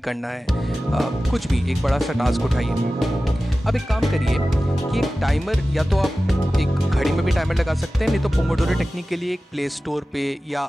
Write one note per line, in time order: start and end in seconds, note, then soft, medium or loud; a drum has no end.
0.48 0.73 A#1 medium
0.48 1.29 C3 medium
0.48 1.29 F3 medium
0.48 1.29 A#3 medium
0.48 1.29 D#4 medium
0.48 1.29 G#4 medium
0.48 kick loud
0.48 ride medium
0.74 hi-hat pedal medium
0.74 ride medium
0.87 0.99 D2 medium
1.00 snare loud
1.00 ride medium
1.13 1.36 A#1 medium
1.25 kick medium
1.25 hi-hat pedal medium
1.25 ride medium
1.39 muted fretless electric bass stroke soft
1.39 snare soft
1.39 ride medium
1.50 1.77 F2 medium
1.50 kick medium
1.50 ride medium
1.75 1.99 A#1 medium
1.75 hi-hat pedal medium
1.75 ride medium
1.88 kick medium
1.88 ride medium
2.01 snare medium
2.01 ride medium
2.14 2.37 A#2 medium
2.25 2.46 C3 medium
2.25 2.46 F3 medium
2.25 2.46 A#3 medium
2.25 2.46 D#4 medium
2.25 2.46 G#4 medium
2.25 kick medium
2.25 hi-hat pedal medium
2.25 ride medium
2.38 2.74 A#1 medium
2.38 snare soft
2.38 ride medium
2.50 3.32 C3 medium
2.50 3.32 F3 medium
2.50 3.32 A#3 medium
2.50 3.32 D#4 medium
2.50 3.32 G#4 medium
2.50 kick loud
2.50 ride medium
2.76 2.88 A#2 medium
2.76 hi-hat pedal medium
2.76 ride medium
3.01 3.37 A#1 medium
3.01 snare loud
3.01 ride medium
3.27 kick medium
3.27 hi-hat pedal medium
3.27 ride medium
3.39 3.51 A#1 medium
3.39 snare soft
3.39 ride soft
3.52 kick medium
3.52 ride medium
3.64 3.76 G#1 medium
3.76 4.00 G5 medium
3.76 hi-hat pedal medium
3.76 ride medium
3.90 muted fretless electric bass stroke soft
3.90 kick medium
3.90 ride medium
4.02 4.26 G1 medium
4.02 4.49 E5 medium
4.02 snare loud
4.02 ride medium
4.26 4.51 F#1 medium
4.26 5.08 C#3 medium
4.26 5.08 F#3 medium
4.26 5.08 B3 medium
4.26 5.08 E4 medium
4.26 5.08 G#4 medium
4.26 kick medium
4.26 hi-hat pedal medium
4.26 ride medium
4.52 4.77 F#1 medium
4.52 kick loud
4.52 ride medium
4.78 hi-hat pedal medium
4.78 ride medium
4.90 5.02 A#1 medium
5.03 snare loud
5.03 ride medium
5.16 5.40 F#1 medium
5.28 kick medium
5.28 hi-hat pedal medium
5.28 ride medium
5.41 muted fretless electric bass stroke soft
5.41 ride medium
5.54 5.80 C#2 medium
5.54 kick medium
5.54 ride medium
5.78 6.03 F#1 medium
5.78 hi-hat pedal medium
5.78 ride medium
5.92 kick medium
5.92 ride medium
6.04 snare loud
6.04 ride medium
6.17 6.41 F#2 medium
6.28 6.50 C#3 medium
6.28 6.50 F#3 medium
6.28 6.50 B3 medium
6.28 6.50 E4 medium
6.28 6.50 G#4 medium
6.28 kick medium
6.28 hi-hat pedal medium
6.28 ride medium
6.42 6.78 F#1 medium
6.42 ride medium
6.53 7.36 C#3 medium
6.53 7.36 F#3 medium
6.53 7.36 B3 medium
6.53 7.36 E4 medium
6.53 7.36 G#4 medium
6.53 kick loud
6.53 ride medium
6.79 6.92 F#2 medium
6.79 hi-hat pedal medium
6.79 ride medium
6.93 kick medium
7.05 7.42 F#1 medium
7.05 snare loud
7.05 ride medium
7.31 kick medium
7.31 hi-hat pedal medium
7.31 ride medium
7.43 7.55 F#1 medium
7.43 ride medium
7.57 kick medium
7.57 ride medium
7.69 7.81 E1 medium
7.82 hi-hat pedal medium
7.82 ride medium
7.95 muted fretless electric bass stroke soft
7.95 kick medium
7.95 ride medium
8.07 8.30 C#2 medium
8.07 snare loud
8.07 ride medium
8.32 8.56 B1 medium
8.32 8.53 C#3 medium
8.32 8.53 F#3 medium
8.32 8.53 B3 medium
8.32 8.53 E4 medium
8.32 8.53 A#4 medium
8.32 kick medium
8.32 hi-hat pedal medium
8.32 ride medium
8.57 8.82 A#1 medium
8.57 8.82 D3 medium
8.57 8.82 G3 medium
8.57 8.82 C4 medium
8.57 8.82 F4 medium
8.57 8.81 A#4 medium
8.57 kick medium
8.57 open hi-hat medium